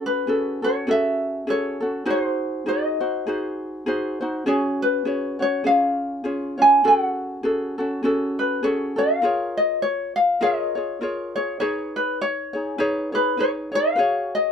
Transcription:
ukulele
Already playing: C#4 F#4 A4
0.06 B4
0.27 C#4 F#4 G#4 A4
0.62 C#4 F#4 A4 C#5
0.87 C#4 F#4 G#4 A4 E5
1.47 C#4 F#4 G#4 A4 C#5
1.80 C#4 F#4 A4
2.05 D#4 F#4 G#4 C5
2.10 C5
2.66 D#4 F#4 G#4 C5 D#5
3.00 D#4 F#4 C5
3.27 D#4 F#4 G#4 C5
3.86 D#4 F#4 G#4 C5
4.21 D#4 F#4 C5
4.46 C#4 F#4 G#4 C#5
4.82 B4
5.05 C#4 F#4 G#4 C#5
5.39 C#4 F#4 C#5
5.64 C#4 F4 G#4 C#5 F5
6.24 C#4 F4 G#4 C#5
6.58 C#4 F4 C#5
6.62 G#5
6.84 C#4 F#4 G#4 A4 F#5
7.43 C#4 F#4 G#4 A4
7.78 C#4 F#4 A4
8.03 C#4 F#4 G#4 A4
8.39 B4
8.63 C#4 F#4 G#4 A4 C#5
8.96 C#4 F#4 A4 F5
9.22 F4 G#4 A#4 C#5
9.57 D#5
9.82 C#5
10.16 F5
10.41 F4 G#4 A#4 C#5 D#5
10.75 F4 G#4 C#5
11.01 F4 G#4 A#4 C#5
11.35 F4 G#4 C#5
11.60 D#4 G#4 B4 C#5
11.96 B4
12.21 C#5
12.53 D#4 G#4 C#5
12.78 D#4 G#4 B4 C#5
13.12 D#4 G#4 B4 C#5
13.37 D#4 G#4 B4 C#5
13.72 D#4 G#4 C#5 F5
13.96 F#4 G#4 B4 C#5
14.35 D#5

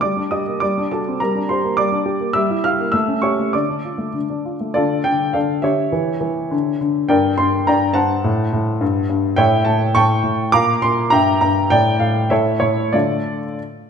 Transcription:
grand piano
0.01 G3 D5 D6
0.17 D4
0.31 G4 D#5 D#6
0.47 A#3
0.60 G3 D5 D6
0.78 D4
0.91 F#4 A4 A5
1.08 C4
1.20 G3 A#4 A#5
1.36 D4
1.49 G4 C5 C6
1.64 A#3
1.77 G3 D5 D6
1.92 D4
2.06 G4
2.20 A#3
2.33 G3 E5 E6
2.50 E4
2.64 G4 F5 F6
2.80 A#3
2.92 A3 E5 E6
3.08 C#4
3.22 G4 C#5 C#6
3.40 A3
3.53 D3 D5 D6
3.69 D4
3.85 F4
3.98 A3
4.13 D3
4.30 D4
4.45 F4
4.61 A3
4.74 D3 F4 A4 D5
5.04 D3 G5
5.33 D3 A4 D5 F5
5.62 D3 G4 C#5 E5
5.92 E3
6.21 E3
6.51 D3
6.81 D3
7.09 G2 A#4 D5 G5
7.38 G2 C6
7.67 G2 D5 G5 A#5
7.94 G2 C5 F#5 A5
8.24 A2
8.53 A2
8.81 G2
9.10 G2
9.36 A2 C#5 E5 G5
9.65 A2 A5
9.95 A2 G5 A5 C#6
10.24 A2
10.52 A#2 F5 A#5 D6
10.82 A#2 C6
11.10 G2 E5 G5 A#5
11.41 G2 A#5
11.70 A2 D5 G5
12.00 A2 F5
12.30 A2 A4 C#5 E5
12.60 A2 C#5
12.93 D3 A3 D4 F4 A4 D5

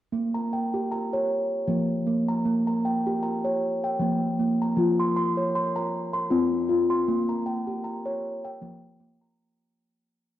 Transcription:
steel tongue drum
0.12 A#3
0.34 A#5
0.53 G5
0.74 G4
0.92 A#5
1.13 C#5
1.68 F3 A#3
2.07 A#3
2.29 A#5
2.45 A#3
2.67 A#5
2.85 G5
3.07 G4
3.23 A#5
3.44 C#5
3.84 G5
3.99 F3 A#3
4.39 A#3
4.62 A#5
4.76 F3 F4
5.00 C6
5.17 C6
5.37 C#5
5.55 C6
5.76 A#5
6.13 C6
6.30 C4 F4
6.69 F4
6.90 C6
7.08 A#3
7.29 A#5
7.46 G5
7.67 G4
7.84 A#5
8.05 C#5
8.45 G5
8.62 F3 A#3
9.00 A#3
9.22 A#5

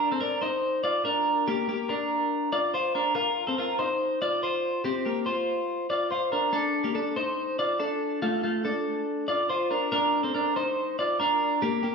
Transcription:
clean electric guitar
0.12 C4 A4
0.21 D4 A#4
0.42 D#4 C5
0.84 F4 D5
1.05 D4 A#4
1.48 A#3 G4
1.69 A#3 G4
1.89 D4 A#4
2.53 F4 D5
2.74 F4 C5
2.95 D4 A#4
3.15 F4 A#4
3.47 C4 A4
3.58 F4 A#4
3.79 D#4 C5
4.22 F4 D5
4.43 F4 C5
4.85 C4 G4
5.05 A#3 G4
5.26 F4 C5
5.90 F4 D5
6.11 F4 C5
6.32 D4 A#4
6.53 D4 A4
6.84 A#3 G4
6.95 D4 A4
7.16 D#4 C5
7.59 F4 D5
7.80 D4 A4
8.22 A3 F4
8.43 A3 F4
8.65 D4 A4
9.28 F4 D5
9.49 F4 C5
9.71 D4 A#4
9.92 D4 A#4
10.23 C4 A4
10.35 D4 A#4
10.56 D#4 C5
10.99 F4 D5
11.20 D4 A#4
11.62 A#3 G4
11.83 A#3 G4

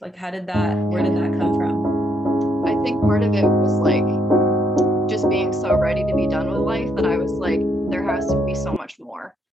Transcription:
grand piano
0.54 G#2
0.98 C#4 E4 G#4
1.41 C#4 E4 G#4
1.84 C#4 E4 G#4
2.25 C#4 E4 G#4
2.63 C#4 E4 G#4
3.02 G#2
3.43 C4 D#4 F#4
3.85 C4 D#4 F#4
4.30 C4 D#4 F#4
4.76 C4 D#4 F#4
5.23 C4 D#4 F#4
5.70 C#2 D#5
6.12 G#3 C#4 E4 C#5
6.55 G#3 C#4 E4 B4
6.98 G#3 C#4 E4 A4
7.44 G#3 C#4 E4 G#4
7.87 G#3 C#4 E4
8.09 E5
8.29 C#2 C#5
8.72 A3 D#4 F#4

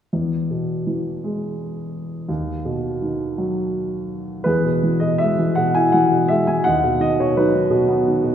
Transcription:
grand piano
0.13 E2
0.51 B2
0.87 E3
1.24 G#3
2.29 D#2
2.65 B2
3.02 D#3
3.38 F#3
4.44 E2 G#4 B4
4.64 B2
4.83 E3
5.00 B2 D#5
5.18 G#3 E5
5.39 E3
5.55 B2 F#5
5.75 E4 G#5
5.92 E3 F#5
6.11 B2
6.28 G#3 E5
6.47 E3 G#5
6.64 D#2 D#5 F#5
6.84 B2
7.00 D#3 D#5
7.20 B2 C#5
7.36 F#3 D#4 B4
7.54 D#3
7.70 B2
7.89 B3
8.08 D#3
8.24 B2

